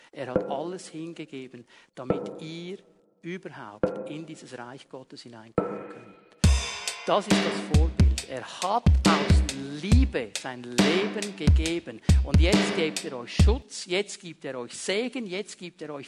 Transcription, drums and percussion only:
0.36 cross-stick loud
2.10 cross-stick loud
3.83 cross-stick loud
5.58 cross-stick loud
6.44 kick loud
6.44 closed hi-hat medium
6.44 crash loud
6.88 closed hi-hat medium
7.30 snare loud
7.30 closed hi-hat medium
7.74 kick medium
7.74 closed hi-hat medium
8.00 kick medium
8.18 closed hi-hat medium
8.62 closed hi-hat medium
8.86 kick medium
9.05 snare loud
9.05 closed hi-hat medium
9.30 kick medium
9.49 closed hi-hat medium
9.92 kick loud
9.92 closed hi-hat medium
10.35 closed hi-hat medium
10.78 snare loud
10.78 closed hi-hat medium
11.22 closed hi-hat medium
11.47 kick medium
11.66 closed hi-hat medium
12.09 kick medium
12.09 closed hi-hat medium
12.34 kick medium
12.52 snare loud
12.52 closed hi-hat medium
12.97 closed hi-hat medium
13.39 kick loud
13.39 closed hi-hat medium

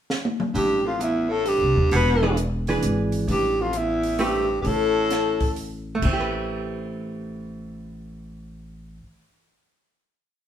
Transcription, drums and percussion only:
0.10 snare medium
0.25 high tom medium
0.40 mid tom medium
0.55 open hi-hat soft
1.01 closed hi-hat soft
1.46 open hi-hat soft
1.91 open hi-hat soft
2.37 closed hi-hat soft
2.67 open hi-hat soft
2.83 closed hi-hat medium
3.12 open hi-hat soft
3.28 open hi-hat soft
3.73 closed hi-hat soft
4.03 open hi-hat soft
4.19 open hi-hat soft
4.65 open hi-hat soft
5.10 snare soft
5.10 closed hi-hat soft
5.41 kick medium
5.41 open hi-hat soft
5.56 open hi-hat soft
6.02 kick medium
6.02 crash medium

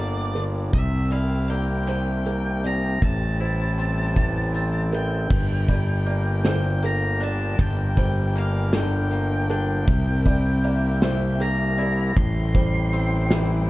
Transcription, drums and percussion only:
0.35 closed hi-hat soft
0.73 kick medium
0.73 closed hi-hat medium
1.12 closed hi-hat soft
1.50 closed hi-hat medium
1.87 closed hi-hat medium
2.26 closed hi-hat soft
2.64 closed hi-hat soft
3.02 kick medium
3.02 closed hi-hat medium
3.40 closed hi-hat soft
3.78 closed hi-hat soft
4.16 kick medium
4.16 closed hi-hat medium
4.54 closed hi-hat soft
4.93 closed hi-hat soft
5.30 kick medium
5.30 crash medium
5.68 kick medium
5.68 closed hi-hat soft
6.07 closed hi-hat soft
6.45 snare medium
6.45 closed hi-hat medium
6.83 closed hi-hat medium
7.21 closed hi-hat soft
7.59 kick medium
7.59 closed hi-hat medium
7.97 kick medium
7.97 closed hi-hat medium
8.36 closed hi-hat medium
8.73 snare medium
8.73 closed hi-hat medium
9.11 closed hi-hat soft
9.50 closed hi-hat soft
9.88 kick medium
9.88 closed hi-hat medium
10.26 kick medium
10.26 closed hi-hat soft
10.64 closed hi-hat medium
11.02 snare medium
11.02 closed hi-hat medium
11.40 closed hi-hat soft
11.78 closed hi-hat medium
12.17 kick medium
12.17 closed hi-hat medium
12.55 kick medium
12.55 closed hi-hat soft
12.93 closed hi-hat medium
13.31 snare medium
13.31 closed hi-hat medium

